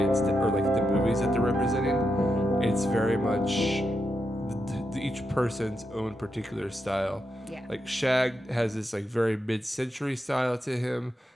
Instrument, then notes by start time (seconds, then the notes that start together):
grand piano
Already playing: C2 G2 C4 G4 C5 E5 G5
0.08 C4 C5 E5
0.22 G2
0.36 G5
0.51 G4
0.65 C4 C5 E5
0.79 G2
0.94 C2 B4
1.09 G4
1.24 B3 B4 F5
1.39 G2
1.54 G5
1.71 G4
1.86 B3 B4 F5
2.01 G2
2.18 C2 B4
2.35 G4
2.50 B3 B4 F5
2.68 G2
2.85 G5
3.03 G4
3.22 B3 B4 F5
3.40 G2
3.57 C2 G2 E3 G3 C4 E4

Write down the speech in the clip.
It's or like the movies that they're representing. It's very much the, the, each person's own particular style. Yeah. Like Shag has this like very mid-century style to him.